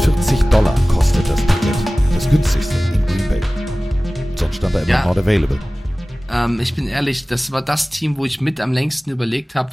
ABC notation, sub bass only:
X:1
M:4/4
L:1/8
Q:"Swing 16ths" 1/4=124
K:Fm
V:1 name="Sub bass" clef=bass
z F,,, z F,, z F,,, z2 | z F,,, z F,, z F,,, z F,,, | z F,,, z F,, z F,,, z F,,, | z F,,, z F,, z F,,, z F,,, |
z F,,, z F,, z F,,, z F,,, |]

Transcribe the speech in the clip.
40 Dollar kostet das Ticket. Das günstigste in Green Bay. Sonst stand da immer Ja. not available. Ähm, ich bin ehrlich, das war das Team, wo ich mit am längsten überlegt habe,